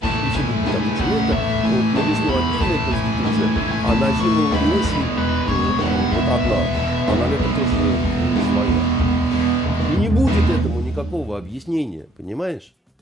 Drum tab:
CC |x---------------|--------------x-|----------------|----------------|
HH |--o-o-o-o-o-o-o-|o-o-o-o-o-o-o---|--o-o-o-o-o-o-o-|o-o-o-o-o-o-----|
SD |----o--o----o---|----o-------o---|----o-------o--o|----o--o-----o--|
T1 |----------------|----------------|----------------|------------o---|
T2 |----------------|----------------|----------------|--------------o-|
FT |----------------|----------------|----------------|---------------o|
BD |o-o---o-o-----o-|o-o---o-o-----o-|--o---o-o-----o-|o-o---o-o-------|

CC |----------------|
HH |o---------------|
SD |o---------------|
T1 |----------------|
T2 |----------------|
FT |o---------------|
BD |----------------|